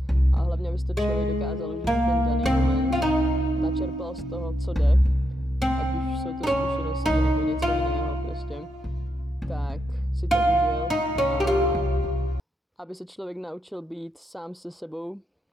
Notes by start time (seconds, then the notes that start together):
0.09 C2
0.37 C2
0.97 G#3
1.84 C2 A#3
2.43 C2 C4
2.72 C2
2.92 F4
3.02 D#4
4.18 C2
4.76 C2
5.05 C2
5.62 C4
6.43 C#4 D#4
6.51 C2
7.06 C2 D#4
7.37 C2
7.62 F4
8.84 C2
9.42 C2
9.70 C2
10.31 F4
10.90 D#4
11.15 C2 C#4
11.40 G4
11.47 F4
11.75 C2
12.04 C2